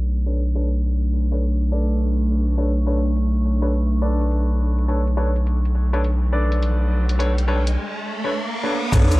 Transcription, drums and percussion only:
0.17 closed hi-hat
0.27 closed hi-hat
0.46 closed hi-hat
0.75 closed hi-hat
0.85 closed hi-hat
1.03 closed hi-hat
1.32 closed hi-hat
1.43 closed hi-hat
1.90 closed hi-hat
2.01 closed hi-hat
2.48 closed hi-hat
2.58 closed hi-hat
2.77 closed hi-hat
3.06 closed hi-hat
3.16 closed hi-hat
3.35 closed hi-hat
3.64 closed hi-hat
3.74 closed hi-hat
4.21 closed hi-hat
4.31 closed hi-hat
4.79 closed hi-hat
4.89 closed hi-hat
5.07 closed hi-hat
5.36 closed hi-hat
5.47 closed hi-hat
5.65 closed hi-hat
5.94 closed hi-hat
6.04 closed hi-hat
6.52 closed hi-hat
6.62 closed hi-hat
7.09 closed hi-hat
7.20 closed hi-hat
7.38 closed hi-hat
7.67 closed hi-hat
8.92 kick, closed hi-hat, crash, shaker
9.11 closed hi-hat, shaker

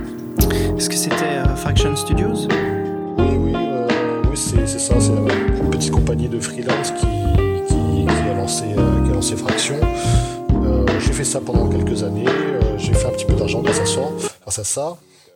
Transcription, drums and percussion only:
0.07 closed hi-hat
0.39 kick, closed hi-hat
0.76 closed hi-hat
0.99 closed hi-hat
1.08 finger snap, snare, closed hi-hat
1.45 kick, closed hi-hat
1.66 closed hi-hat
1.76 kick, closed hi-hat
2.12 kick, closed hi-hat
2.49 finger snap, snare, closed hi-hat
2.85 closed hi-hat
3.07 closed hi-hat
3.19 closed hi-hat
3.55 closed hi-hat
3.77 closed hi-hat
3.87 finger snap, snare, closed hi-hat
4.24 kick, closed hi-hat
4.46 closed hi-hat
4.56 kick, closed hi-hat
4.91 kick, closed hi-hat
5.16 closed hi-hat
5.28 finger snap, snare, closed hi-hat
5.48 kick
5.64 closed hi-hat
5.85 closed hi-hat
5.97 kick, closed hi-hat
6.34 closed hi-hat
6.56 closed hi-hat
6.67 finger snap, snare, closed hi-hat
7.03 kick, closed hi-hat
7.35 kick, closed hi-hat
7.70 kick, closed hi-hat
7.95 closed hi-hat
8.08 finger snap, snare, closed hi-hat
8.43 closed hi-hat
8.65 closed hi-hat
8.78 closed hi-hat
9.14 closed hi-hat
9.46 finger snap, snare, closed hi-hat
9.82 kick, closed hi-hat
10.14 kick, closed hi-hat
10.50 kick, closed hi-hat
10.74 closed hi-hat
10.87 finger snap, snare, closed hi-hat
11.06 kick
11.22 open hi-hat
11.55 kick, closed hi-hat
11.92 closed hi-hat
12.14 closed hi-hat
12.24 finger snap, snare, closed hi-hat
12.61 kick, closed hi-hat
12.83 closed hi-hat
12.93 kick, closed hi-hat
13.29 kick, closed hi-hat
13.66 finger snap, snare, closed hi-hat
14.01 closed hi-hat

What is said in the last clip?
Est-ce que c'était Faction Studios? Oui, oui, euh, oui, c'est ça. C'est une petite compagnie de freelance qui, qui, a lancé euh, qui a lancé Fraction. Euh, j'ai fait ça pendant quelques années. j'ai fait un petit peu d'argent grâce à ça. Grâce à ça.